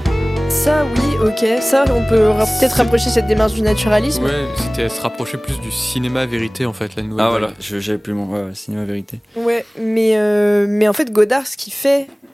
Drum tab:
RD |xxxxxxxxxxxx|xxxxxxxxxxxx|xxxxxxxxxxxx|
SD |---o-o---o-o|---o-----o--|---o-o---o-o|
BD |o-----o----o|o-----o----o|o----oo----o|